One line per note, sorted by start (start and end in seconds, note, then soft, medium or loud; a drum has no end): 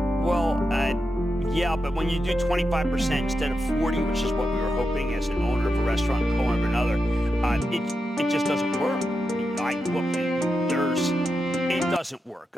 0.00 0.86 G1 medium
0.00 0.61 G3 medium
0.00 0.34 C4 medium
0.00 0.33 D4 medium
0.00 0.90 D5 medium
0.33 0.90 A#3 medium
0.33 0.59 D4 medium
0.61 0.76 G3 medium
0.88 3.10 F1 medium
0.88 2.01 A3 medium
0.88 1.15 F4 medium
1.17 1.43 F3 medium
1.44 1.71 A4 medium
2.01 2.27 F3 medium
2.29 2.55 C5 medium
2.57 2.83 F3 medium
2.84 3.70 C4 medium
2.84 3.11 C4 medium
2.99 mid tom medium
3.13 5.34 D#1 medium
3.13 3.29 G3 medium
3.69 4.26 A#3 medium
3.69 3.95 D#4 medium
3.97 4.13 G3 medium
4.25 5.10 D#4 loud
4.25 4.51 G4 medium
4.53 4.79 G3 medium
4.80 5.07 A#4 medium
5.09 7.32 D4 medium
5.37 7.58 A#1 medium
5.37 5.63 F3 medium
5.65 5.92 G4 medium
5.93 6.20 F3 medium
6.21 6.48 A#3 medium
6.49 6.65 F3 medium
7.05 7.31 A#3 medium
7.33 7.60 A#3 medium
7.33 7.62 D4 medium
7.47 mid tom medium
7.61 7.77 G3 medium
7.61 8.18 A#3 medium
7.61 closed hi-hat soft
7.89 8.10 G1 medium
7.89 closed hi-hat soft
8.17 8.74 D4 medium
8.17 8.44 D4 medium
8.17 closed hi-hat soft
8.45 8.66 G1 medium
8.45 8.61 G3 medium
8.45 closed hi-hat medium
8.73 9.02 C4 medium
8.73 9.00 G4 medium
8.73 closed hi-hat soft
9.01 9.28 G3 medium
9.01 9.59 A#3 medium
9.01 closed hi-hat medium
9.29 9.56 A#4 medium
9.29 closed hi-hat soft
9.57 9.79 G1 medium
9.57 9.84 D4 medium
9.57 closed hi-hat medium
9.71 closed hi-hat soft
9.85 10.12 F3 medium
9.85 10.43 C4 loud
9.85 closed hi-hat soft
10.14 10.40 C5 medium
10.14 closed hi-hat medium
10.41 10.68 F3 medium
10.41 10.99 D#4 medium
10.41 closed hi-hat soft
10.70 10.96 C4 medium
10.70 closed hi-hat medium
10.97 11.14 F3 medium
10.97 11.27 D4 medium
10.97 closed hi-hat soft
11.25 11.83 C4 loud
11.25 closed hi-hat medium
11.54 11.80 C4 medium
11.54 closed hi-hat soft
11.81 11.96 F3 medium
11.81 11.96 F4 medium
11.81 closed hi-hat medium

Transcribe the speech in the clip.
Well, uh, yeah, but when you do 25% instead of 40, which is what we were hoping as an owner of a restaurant and co-owner of another, uh, it, it just doesn't work. I mean, I look, there's, it doesn't work.